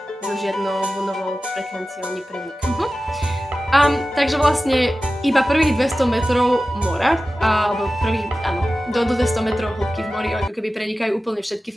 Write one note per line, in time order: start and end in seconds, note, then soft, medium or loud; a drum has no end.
0.08 0.22 A4 medium
0.08 0.22 C5 soft
0.08 0.23 A5 medium
0.22 0.53 G4 medium
0.22 0.51 B4 medium
0.22 0.52 D5 medium
0.22 0.51 G5 medium
0.22 0.52 B5 medium
0.22 0.28 B5 medium
0.22 shaker medium
0.27 0.55 A5 medium
0.52 0.68 B4 medium
0.52 0.67 D5 medium
0.52 0.68 G5 medium
0.52 0.66 B5 medium
0.52 1.13 B5 loud
0.68 0.81 B4 soft
0.68 0.82 D5 soft
0.68 0.82 B5 medium
0.82 1.13 G4 medium
0.82 1.13 B4 medium
0.82 1.13 D5 medium
0.82 1.12 G5 medium
0.82 1.13 B5 medium
0.82 shaker medium
1.13 1.28 B4 medium
1.13 1.27 D5 medium
1.13 1.28 G5 medium
1.13 1.20 G5 medium
1.13 1.26 B5 medium
1.27 1.42 B4 soft
1.27 1.43 D5 medium
1.27 1.43 B5 medium
1.43 1.72 B4 medium
1.43 1.73 D5 medium
1.43 1.99 F#5 medium
1.43 1.73 F#5 medium
1.43 shaker medium
1.73 1.88 B4 medium
1.73 1.89 D5 medium
1.73 1.87 F#5 medium
1.89 2.01 D5 soft
1.89 2.02 F#5 medium
2.03 2.32 B4 medium
2.03 2.33 D5 medium
2.03 2.33 F#5 medium
2.03 shaker medium
2.33 2.48 B4 medium
2.33 2.49 D5 medium
2.33 2.47 F#5 medium
2.48 2.62 D5 soft
2.48 2.62 F#5 medium
2.62 2.93 G4 medium
2.62 2.92 B4 medium
2.62 2.93 D5 medium
2.62 2.92 G5 medium
2.62 2.93 B5 medium
2.62 2.67 C6 medium
2.62 bombo low medium
2.62 shaker medium
2.66 2.93 B5 medium
2.92 3.07 B4 medium
2.92 3.07 D5 medium
2.92 3.08 G5 medium
2.92 3.52 A5 loud
2.92 3.06 B5 medium
3.07 3.21 B4 soft
3.07 3.22 D5 soft
3.07 3.22 B5 soft
3.07 bombo low soft
3.22 3.53 G4 medium
3.22 3.51 B4 medium
3.22 3.52 D5 medium
3.22 3.51 G5 medium
3.22 3.52 B5 medium
3.22 bombo low medium
3.22 shaker medium
3.52 3.68 B4 medium
3.52 3.67 D5 medium
3.52 3.68 G5 medium
3.52 3.86 G5 medium
3.52 3.57 A5 medium
3.52 3.66 B5 medium
3.52 bombo rim medium
3.52 bombo low medium
3.67 3.83 B4 soft
3.67 3.81 D5 medium
3.67 3.83 B5 medium
3.67 bombo low medium
3.82 4.11 A4 medium
3.82 4.11 C5 medium
3.82 4.12 D5 medium
3.82 4.10 F#5 medium
3.82 4.13 F#5 medium
3.82 4.12 A5 medium
3.82 bombo low medium
3.82 shaker medium
4.11 4.26 A4 medium
4.11 4.27 C5 medium
4.11 4.27 F#5 medium
4.11 4.69 F#5 medium
4.11 4.26 A5 medium
4.27 4.41 A4 soft
4.27 4.41 C5 soft
4.27 4.42 A5 medium
4.27 bombo low medium
4.42 4.71 A4 medium
4.42 4.71 C5 medium
4.42 4.71 D5 medium
4.42 4.70 F#5 medium
4.42 4.71 A5 medium
4.42 bombo low medium
4.42 shaker medium
4.71 4.86 A4 medium
4.71 4.87 C5 medium
4.71 4.87 F#5 medium
4.71 4.85 A5 medium
4.71 bombo rim medium
4.71 bombo low medium
4.86 5.02 A4 medium
4.86 5.02 C5 medium
4.86 5.02 A5 medium
4.86 bombo low medium
5.02 5.32 G4 medium
5.02 5.31 B4 medium
5.02 5.31 D5 medium
5.02 5.30 G5 medium
5.02 5.09 A5 medium
5.02 5.32 B5 medium
5.02 bombo low medium
5.02 shaker medium
5.32 5.47 B4 medium
5.32 5.46 D5 medium
5.32 5.47 G5 medium
5.32 5.63 B5 loud
5.32 5.46 B5 medium
5.47 5.61 B4 soft
5.47 5.61 D5 medium
5.47 5.60 B5 medium
5.47 bombo low medium
5.61 5.92 G4 medium
5.61 5.90 B4 medium
5.61 5.91 D5 medium
5.61 5.89 G5 medium
5.61 5.90 A5 loud
5.61 5.91 B5 medium
5.61 bombo low medium
5.61 shaker medium
5.90 6.06 B4 medium
5.90 6.06 D5 medium
5.90 6.06 G5 medium
5.90 7.07 B5 loud
5.90 6.05 B5 medium
5.90 bombo rim medium
5.90 bombo low medium
6.06 6.20 B4 soft
6.06 6.20 D5 medium
6.06 6.22 B5 medium
6.06 bombo low medium
6.21 6.50 B4 medium
6.21 6.51 D5 medium
6.21 6.51 F#5 medium
6.21 bombo low medium
6.21 shaker medium
6.51 6.67 B4 medium
6.51 6.66 D5 medium
6.51 6.65 F#5 medium
6.66 6.80 D5 soft
6.66 6.80 F#5 medium
6.66 bombo low medium
6.81 7.09 B4 medium
6.81 7.10 D5 medium
6.81 7.11 F#5 medium
6.81 bombo low medium
6.81 shaker medium
7.10 7.26 B4 medium
7.10 7.26 D5 medium
7.10 7.24 F#5 medium
7.10 bombo rim medium
7.10 bombo low soft
7.25 7.40 D5 soft
7.25 7.40 F#5 medium
7.25 bombo low medium
7.40 7.71 G4 medium
7.40 7.70 B4 medium
7.40 7.70 D5 medium
7.40 7.69 G5 medium
7.40 7.71 B5 medium
7.40 7.48 C6 medium
7.40 bombo low medium
7.47 7.70 B5 loud
7.71 7.86 B4 medium
7.71 7.85 D5 medium
7.71 7.86 G5 medium
7.71 8.28 A5 medium
7.71 7.84 B5 medium
7.85 8.00 B4 soft
7.85 8.00 D5 soft
7.85 8.01 B5 medium
7.85 bombo low medium
8.01 8.31 G4 medium
8.01 8.30 B4 medium
8.01 8.30 D5 medium
8.01 8.29 G5 medium
8.01 8.31 B5 medium
8.01 bombo low medium
8.30 8.46 B4 medium
8.30 8.47 D5 medium
8.30 8.46 G5 medium
8.30 8.64 G5 medium
8.30 8.46 B5 medium
8.30 bombo rim medium
8.30 bombo low medium
8.47 8.62 B4 soft
8.47 8.60 D5 medium
8.47 8.62 B5 medium
8.47 bombo low medium
8.61 8.91 A4 medium
8.61 8.91 C5 medium
8.61 8.91 D5 medium
8.61 8.90 F#5 medium
8.61 8.69 G5 medium
8.61 8.92 A5 medium
8.61 bombo low medium
8.68 8.92 F#5 medium
8.91 9.06 A4 medium
8.91 9.07 C5 medium
8.91 9.06 F#5 medium
8.91 9.48 F#5 medium
8.91 9.05 A5 medium
9.06 9.20 A4 soft
9.06 9.21 C5 soft
9.06 9.21 A5 medium
9.06 bombo low medium
9.21 9.50 A4 medium
9.21 9.50 C5 medium
9.21 9.51 D5 medium
9.21 9.49 F#5 medium
9.21 9.50 A5 medium
9.21 bombo low medium
9.50 9.66 A4 medium
9.50 9.66 C5 medium
9.50 9.66 F#5 medium
9.50 9.65 A5 medium
9.50 bombo rim soft
9.50 bombo low soft
9.66 9.81 A4 medium
9.66 9.81 C5 soft
9.66 9.81 A5 medium
9.66 bombo low soft
9.80 10.11 G4 medium
9.80 10.11 B4 medium
9.80 10.11 D5 medium
9.80 9.95 G5 medium
9.80 10.10 G5 medium
9.80 10.11 B5 medium
9.80 bombo low medium
9.96 10.12 E5 medium
10.11 10.26 B4 medium
10.11 10.26 D5 medium
10.11 10.40 F#5 medium
10.11 10.26 G5 medium
10.11 10.25 B5 medium
10.26 10.40 B4 soft
10.26 10.41 D5 soft
10.26 10.41 B5 medium
10.26 bombo low soft
10.41 10.48 G4 medium
10.41 10.48 B4 medium
10.41 10.48 D5 medium
10.41 10.47 G5 medium
10.41 10.48 G5 medium
10.41 10.48 B5 medium
10.41 bombo low medium